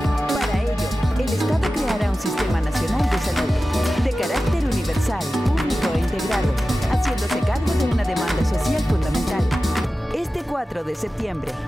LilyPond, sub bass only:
\new Staff \with { instrumentName = "Sub bass" } { \clef bass \time 4/4 \key b \major \tempo 4 = 122 gis,,16 r8 gis,,8. r16 gis,,8. gis,8. fis,,16 dis,,16 r16 | gis,,16 r8 gis,,8. r16 gis,,8. dis,16 r8 dis,8 r16 | gis,,16 r8 gis,,8. r16 gis,,16 r4. gis,,16 r16 | gis,,16 r8 gis,,8. r16 gis,,8. dis,16 r8 dis,8 r16 |
gis,,16 r8 gis,,8. r16 gis,,8. dis,,16 r8 gis,,16 dis,16 r16 | }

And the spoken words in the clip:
Para ello, el Estado creará un sistema nacional de salud, de carácter universal, público e integrado, haciéndose cargo de una demanda social fundamental. Este 4 de septiembre,